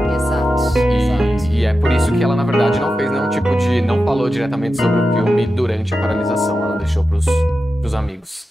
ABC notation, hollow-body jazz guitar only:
X:1
M:4/4
L:1/8
Q:"Swing" 1/4=89
K:Dbmix
V:1 name="Hollow-body jazz guitar"
z2 [Cc] [A,A]3 [F,F] [A,A] | z2 [Cc] [A,A]3 [F,F] [A,A] | z4 z c3 |]